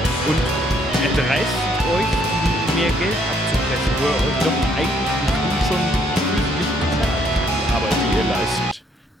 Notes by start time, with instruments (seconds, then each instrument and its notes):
0.03 picked electric bass E1, distorted electric guitar E2 B2 E3, lead electric guitar B4, kick, crash
0.26 picked electric bass E1, distorted electric guitar E2 B2 E3, crash
0.38 kick
0.47 picked electric bass C#2, distorted electric guitar E2 B2 E3, lead electric guitar C#5, crash
0.69 distorted electric guitar E2 B2 E3, kick, crash
0.89 picked electric bass B1, distorted electric guitar B2, lead electric guitar D#5
0.93 distorted electric guitar F#3 B3, snare, crash
1.10 picked electric bass B1, distorted electric guitar B2 F#3, lead electric guitar D#5
1.14 distorted electric guitar B3, kick, crash
1.36 picked electric bass B1, distorted electric guitar B2 F#3 B3, crash
1.56 picked electric bass G#1, distorted electric guitar B2 F#3 B3, lead electric guitar F#5, crash
1.79 picked electric bass A1, distorted electric guitar A2 E3 A3, lead electric guitar A5, kick, crash
2.01 picked electric bass A1, distorted electric guitar A2 E3 A3, crash
2.13 kick
2.23 picked electric bass A1, distorted electric guitar A2 E3 A3, crash
2.46 distorted electric guitar A2 E3 A3, kick, crash
2.67 picked electric bass C#2, distorted electric guitar A2 E3 A3, snare, crash
2.89 picked electric bass A1, distorted electric guitar A2 E3 A3, kick, crash
3.11 picked electric bass A1, distorted electric guitar A2 E3 A3, lead electric guitar E5, crash
3.33 picked electric bass A1, distorted electric guitar A2 E3 A3, crash
3.54 picked electric bass C2, distorted electric guitar C3 G3 C4, lead electric guitar C5, kick, crash
3.76 picked electric bass C2, distorted electric guitar C3 G3 C4, crash
3.87 kick
3.97 picked electric bass C2, distorted electric guitar C3 G3 C4, lead electric guitar E5, crash
4.19 distorted electric guitar C3 G3 C4, kick, crash
4.40 picked electric bass E2, distorted electric guitar C3 G3 C4, snare, crash
4.44 lead electric guitar F#5
4.62 picked electric bass C2, distorted electric guitar C3 G3 C4, lead electric guitar G5, kick, crash
4.84 picked electric bass C2, distorted electric guitar C3 G3 C4, crash
5.06 picked electric bass C2, distorted electric guitar C3 G3 C4, lead electric guitar G5, snare, crash
5.28 picked electric bass D2, distorted electric guitar D3 A3 D4, lead electric guitar F#5, kick, crash
5.50 picked electric bass D2, distorted electric guitar D3 A3 D4, crash
5.61 kick
5.72 picked electric bass D2, distorted electric guitar D3 A3 D4, crash
5.94 distorted electric guitar D3 A3 D4, kick, crash
6.15 picked electric bass F#2, distorted electric guitar D3 A3 D4, snare, crash
6.37 picked electric bass D2, distorted electric guitar D3 A3 D4, kick, crash
6.58 picked electric bass D2, distorted electric guitar D3 A3 D4, snare
6.81 picked electric bass D2, distorted electric guitar D3 A3 D4, mid tom
6.93 floor tom
7.02 picked electric bass E1, distorted electric guitar E2 B2 E3, lead electric guitar E5, kick, crash
7.25 picked electric bass E1, distorted electric guitar E2 B2 E3, lead electric guitar E5, crash
7.36 kick
7.47 picked electric bass C#2, distorted electric guitar E2 B2 E3, lead electric guitar G#5, crash
7.69 distorted electric guitar E2 B2 E3, kick, crash
7.91 picked electric bass B1, distorted electric guitar B2 F#3 B3, lead electric guitar F#5, snare, crash
8.13 picked electric bass B1, distorted electric guitar B2 F#3 B3, kick, crash
8.35 picked electric bass B1, distorted electric guitar B2 F#3 B3, lead electric guitar G#5, crash
8.57 picked electric bass B1, distorted electric guitar B2 F#3 B3, crash